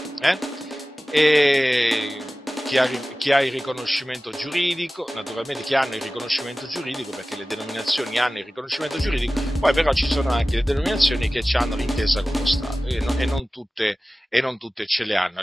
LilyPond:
<<
  \new Staff \with { instrumentName = "Sub bass" } { \clef bass \time 4/4 \key c \phrygian \tempo 4 = 161 r1 | r1 | r1 | r1 |
r1 | r1 | f,,2~ f,,8 c,4. | f,,2~ f,,8 c,8 ees,,8 f,,8 |
f,,2~ f,,8 c,4. | }
  \new DrumStaff \with { instrumentName = "Drums" } \drummode { \time 4/4 <hh bd>8 hh16 sn16 <hho sn>16 sn16 <hh bd>16 sn16 hh8 <hh bd>16 sn16 <hh sn>16 sn16 <hh sn>16 bd16 | <hh bd>8 <hh bd>16 bd16 <hh sn>16 sn16 hh16 sn16 <hh bd>8 <hho sn>16 <hho sn>16 <hho sn>16 <hho sn>16 <hho sn>16 <hho sn>16 | <hh sn>8 hh16 sn16 hho8 <hh sn>8 <hh sn>8 hh8 hh8 <hh sn>8 | <hh sn>8 hh8 hh8 <hh sn>8 <hh sn>8 hh16 sn16 hh8 <hh sn>16 hh16 |
<hh sn>8 <hh sn>8 <hho sn>8 <hh sn>8 <hh sn>8 <hho sn>16 hho16 <hho sn>16 hho16 <hh sn>8 | <hh sn>16 sn16 <hho sn>16 <hho sn>16 <hho sn>16 <hho sn>16 <hho sn>16 <hho sn>16 r4 r16 sn16 sn16 sn16 | <hh bd>8 hh16 sn16 <hho sn>16 sn16 <hh bd>16 sn16 hh8 <hh bd>16 sn16 <hh sn>16 sn16 <hh sn>16 bd16 | <hh bd>8 <hh bd>16 bd16 <hh sn>16 sn16 hh16 sn16 <hh bd>8 hh8 <hh sn>16 sn16 <hh sn>16 <hh sn>16 |
<hh bd>8 hh16 sn16 <hho sn>16 sn16 <hh bd>16 sn16 hh8 <hh bd>16 sn16 <hh sn>16 sn16 <hh sn>8 | }
>>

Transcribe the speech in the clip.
eh, e chi ha, chi ha, il riconoscimento giuridico, naturalmente chi hanno il riconoscimento giuridico, perché le denominazioni hanno il riconoscimento giuridico, poi però ci sono anche le denominazioni che hanno l'intesa con lo Stato e, no, e, non, tutte, e non, tutte, ce le hanno a